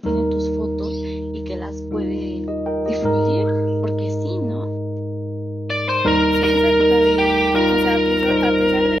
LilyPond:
<<
  \new Staff \with { instrumentName = "Lead electric guitar" } { \time 4/4 \key ees \major \tempo 4 = 80 r1 | r2. r8 d''16 c''16 | bes'8 bes'4 g'8 bes'2 | }
  \new Staff \with { instrumentName = "Tine electric piano" } { \time 4/4 \key ees \major << { r2. r16 <g' ees''>16 <bes' g''>16 <g' ees''>16~ | <g' ees''>16 r2. r8. | r1 | } \\ { <g ees' bes'>2~ <g ees' bes'>8 <g ees' f'>4. | <aes ees' bes'>1 | <g ees' bes'>8 <g ees' g'>8 <g ees' bes'>4 <g ees' f'>4 <g ees' c''>4 | } >> }
  \new Staff \with { instrumentName = "Tine electric piano" } { \clef bass \time 4/4 \key ees \major <ees, ees>1 | aes,1 | <ees, ees>1 | }
>>